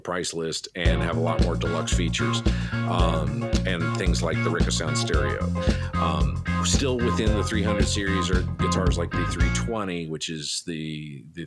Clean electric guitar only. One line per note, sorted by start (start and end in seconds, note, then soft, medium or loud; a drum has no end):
0.85 1.01 F4 loud
0.85 1.01 G#4 medium
0.85 1.00 C#5 loud
1.01 muted clean electric guitar stroke soft
1.12 muted clean electric guitar stroke soft
1.26 1.37 F4 medium
1.26 1.38 G#4 medium
1.26 1.37 C#5 medium
1.39 muted clean electric guitar stroke soft
1.53 muted clean electric guitar stroke soft
1.65 1.82 F4 medium
1.65 1.80 G#4 medium
1.65 1.79 C#5 medium
1.80 muted clean electric guitar stroke medium
1.93 muted clean electric guitar stroke soft
2.07 muted clean electric guitar stroke soft
2.19 2.35 F4 medium
2.19 2.34 G#4 medium
2.19 2.33 C#5 loud
2.34 muted clean electric guitar stroke soft
2.46 muted clean electric guitar stroke soft
2.61 muted clean electric guitar stroke soft
2.72 2.89 F4 medium
2.72 2.88 G#4 medium
2.72 2.86 C#5 medium
2.87 muted clean electric guitar stroke soft
2.99 3.16 F4 medium
2.99 3.14 G#4 medium
2.99 3.13 C#5 medium
3.14 muted clean electric guitar stroke soft
3.27 muted clean electric guitar stroke soft
3.41 3.52 F4 medium
3.41 3.52 G#4 medium
3.41 3.52 C#5 medium
3.53 muted clean electric guitar stroke soft
3.68 muted clean electric guitar stroke medium
3.81 3.97 F4 medium
3.81 3.95 G#4 medium
3.81 3.94 C#5 medium
3.96 muted clean electric guitar stroke soft
4.08 muted clean electric guitar stroke soft
4.22 muted clean electric guitar stroke soft
4.34 4.50 F4 medium
4.34 4.50 G#4 medium
4.34 4.49 C#5 medium
4.50 muted clean electric guitar stroke soft
4.61 muted clean electric guitar stroke soft
4.77 muted clean electric guitar stroke medium
4.87 5.03 F4 medium
4.87 5.02 G#4 medium
4.87 5.01 C#5 medium
5.02 muted clean electric guitar stroke soft
5.14 5.30 D#4 medium
5.14 5.29 G#4 medium
5.14 5.27 C5 loud
5.29 muted clean electric guitar stroke soft
5.40 muted clean electric guitar stroke soft
5.55 5.66 D#4 soft
5.55 5.66 G#4 medium
5.55 5.65 C5 medium
5.67 muted clean electric guitar stroke soft
5.82 muted clean electric guitar stroke soft
5.93 6.10 D#4 medium
5.93 6.09 G#4 medium
5.93 6.08 C5 medium
6.09 muted clean electric guitar stroke soft
6.20 muted clean electric guitar stroke soft
6.35 muted clean electric guitar stroke soft
6.46 6.63 D#4 medium
6.46 6.60 G#4 medium
6.46 6.59 C5 medium
6.61 muted clean electric guitar stroke soft
6.73 muted clean electric guitar stroke soft
6.88 muted clean electric guitar stroke medium
6.99 7.16 D#4 medium
6.99 7.14 G#4 medium
6.99 7.13 C5 medium
7.14 muted clean electric guitar stroke soft
7.26 7.42 D#4 medium
7.26 7.41 G#4 medium
7.26 7.40 C5 loud
7.41 muted clean electric guitar stroke medium
7.53 muted clean electric guitar stroke soft
7.67 7.78 D#4 medium
7.67 7.79 G#4 medium
7.67 7.78 C5 medium
7.80 muted clean electric guitar stroke soft
7.95 muted clean electric guitar stroke soft
8.07 8.23 D#4 medium
8.07 8.21 G#4 medium
8.07 8.20 C5 medium
8.21 muted clean electric guitar stroke medium
8.33 muted clean electric guitar stroke soft
8.48 muted clean electric guitar stroke soft
8.59 8.76 D#4 medium
8.59 8.74 G#4 medium
8.59 8.73 C5 medium
8.74 muted clean electric guitar stroke soft
8.86 muted clean electric guitar stroke soft
9.01 muted clean electric guitar stroke soft
9.12 9.29 D#4 medium
9.12 9.27 G#4 medium
9.12 9.26 C5 medium
9.27 muted clean electric guitar stroke soft
9.39 9.57 F4 medium
9.39 9.57 G#4 medium
9.39 9.57 C#5 loud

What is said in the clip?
price list and have a lot more deluxe features um, and things like the Rick-O-Sound Stereo. Um, still within the 300 series are guitars like the 320, which is the the